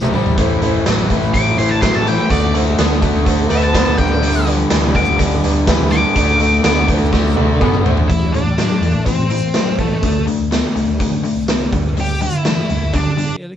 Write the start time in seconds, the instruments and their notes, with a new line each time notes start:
Already playing: fingered electric bass B1, overdriven electric guitar C3 A3
0.02 high tom
0.13 fingered electric bass A1, overdriven electric guitar C3 G3, upright piano E4 G4 C5, mid tom
0.26 floor tom
0.38 fingered electric bass A1, overdriven electric guitar A2 E3, upright piano E4 A4 C5, kick, closed hi-hat
0.62 overdriven electric guitar A2 E3, upright piano E4 A4 C5, closed hi-hat
0.86 fingered electric bass A1, overdriven electric guitar A2 F#3, upright piano E4 A4 B4, snare, closed hi-hat, tambourine
1.10 overdriven electric guitar A2 E3, upright piano E4 A4 B4, kick, closed hi-hat
1.22 fingered electric bass A1
1.34 overdriven electric guitar A2 E3, upright piano E4 A4 C5, lead electric guitar D6, kick, closed hi-hat
1.58 fingered electric bass A1, overdriven electric guitar A2 E3, upright piano E4 A4 C5, lead electric guitar C6, closed hi-hat
1.69 lead electric guitar A5
1.81 overdriven electric guitar A2 F#3, upright piano E4 A4 B4, lead electric guitar C6, kick, snare, closed hi-hat, tambourine
1.95 fingered electric bass A1, lead electric guitar A5
2.05 overdriven electric guitar A2 E3, upright piano E4 A4 C5, lead electric guitar G5, closed hi-hat
2.30 fingered electric bass D2, overdriven electric guitar D3 A3, upright piano F#4 A4 D5, lead electric guitar D5, kick, closed hi-hat
2.54 overdriven electric guitar D3 A3, upright piano F#4 A4 C5, closed hi-hat
2.78 fingered electric bass D2, overdriven electric guitar D3 B3, upright piano F#4 A4 D5, snare, closed hi-hat, tambourine
3.02 overdriven electric guitar D3 A3, upright piano F#4 A4 D5, kick, closed hi-hat
3.15 fingered electric bass D2
3.25 overdriven electric guitar D3 A3, upright piano F#4 A4 C5, kick, closed hi-hat
3.49 fingered electric bass D2, overdriven electric guitar D3 A3, upright piano F#4 A4 C5, lead electric guitar E5, closed hi-hat
3.63 lead electric guitar A5
3.72 overdriven electric guitar D3 B3, upright piano F#4 A4 D5, kick, snare, closed hi-hat, tambourine
3.87 fingered electric bass D2
3.96 fingered electric bass D2, overdriven electric guitar G2 D3, upright piano G4 B4 D5, lead electric guitar G5, kick, closed hi-hat
4.21 overdriven electric guitar G2 D3, closed hi-hat
4.46 overdriven electric guitar G2 D3, upright piano G4 B4 D5, closed hi-hat
4.69 fingered electric bass D2, overdriven electric guitar G2 E3, upright piano G4 B4 D5, snare, closed hi-hat, tambourine
4.94 overdriven electric guitar G2 D3, upright piano G4 B4 D5, lead electric guitar D6, kick, closed hi-hat
5.08 fingered electric bass D2
5.18 overdriven electric guitar G2 D3, upright piano G4 B4 D5, kick, closed hi-hat
5.43 fingered electric bass D2, overdriven electric guitar G2 D3, upright piano G4 B4 D5, closed hi-hat
5.67 overdriven electric guitar G2 E3, upright piano G4 B4 E5, kick, snare, closed hi-hat, tambourine
5.80 fingered electric bass D2
5.91 overdriven electric guitar G2 D3, upright piano B4 D5, lead electric guitar D6, closed hi-hat
6.16 fingered electric bass D2, overdriven electric guitar D3 A3, upright piano F#4 A4 D5, kick, closed hi-hat
6.40 overdriven electric guitar D3 A3, upright piano F#4 A4 D5, closed hi-hat
6.63 fingered electric bass D2, overdriven electric guitar D3 B3, upright piano F#4 A4 D5, lead electric guitar D6, snare, closed hi-hat, tambourine
6.87 overdriven electric guitar D3 A3, upright piano F#4 A4 B4, kick, closed hi-hat
7.02 fingered electric bass D2
7.12 overdriven electric guitar D3 A3, upright piano F#4 A4 D5, kick, snare
7.35 fingered electric bass D2, overdriven electric guitar D3 A3, upright piano F#4 A4 D5, high tom
7.59 fingered electric bass F#1, overdriven electric guitar D3 B3, upright piano F#4 A4 D5, kick, mid tom
7.73 mid tom
7.83 fingered electric bass A1, overdriven electric guitar D3 A3, upright piano F#4 A4 C5, floor tom
7.97 floor tom
8.08 fingered electric bass A1, overdriven electric guitar A2 E3, lead electric guitar E4, kick, closed hi-hat
8.32 overdriven electric guitar A2 E3, lead electric guitar D4, closed hi-hat
8.46 fingered electric bass A2
8.58 overdriven electric guitar A2 F#3, snare, closed hi-hat, tambourine
8.81 fingered electric bass E2, overdriven electric guitar A2 E3, closed hi-hat
8.94 fingered electric bass A1
9.05 overdriven electric guitar A2 E3, lead electric guitar C4, kick, closed hi-hat
9.18 fingered electric bass A2
9.30 overdriven electric guitar A2 E3, closed hi-hat
9.54 overdriven electric guitar A2 F#3, snare, closed hi-hat, tambourine
9.79 fingered electric bass C2, overdriven electric guitar A2 E3, lead electric guitar A3, kick, closed hi-hat
10.02 fingered electric bass D2, overdriven electric guitar D3 A3, kick, closed hi-hat
10.27 overdriven electric guitar D3 A3, closed hi-hat
10.39 fingered electric bass D2
10.51 overdriven electric guitar D3 B3, snare, closed hi-hat, tambourine
10.75 fingered electric bass C2, overdriven electric guitar D3 A3, closed hi-hat
10.87 fingered electric bass D2
10.99 overdriven electric guitar D3 A3, kick, closed hi-hat
11.11 fingered electric bass D3
11.23 overdriven electric guitar D3 A3, closed hi-hat
11.35 fingered electric bass C2
11.48 overdriven electric guitar D3 B3, snare, closed hi-hat, tambourine
11.73 fingered electric bass D2, overdriven electric guitar G2 D3, kick, closed hi-hat
11.97 overdriven electric guitar G2 D3, lead electric guitar G4, closed hi-hat
12.21 overdriven electric guitar G2 D3, lead electric guitar E4, closed hi-hat
12.32 fingered electric bass D3
12.45 overdriven electric guitar G2 E3, snare, closed hi-hat, tambourine
12.69 fingered electric bass D2, overdriven electric guitar G2 D3, closed hi-hat
12.83 fingered electric bass D2
12.93 overdriven electric guitar G2 D3, lead electric guitar D4, kick, closed hi-hat
13.06 fingered electric bass D3
13.17 overdriven electric guitar G2 D3, closed hi-hat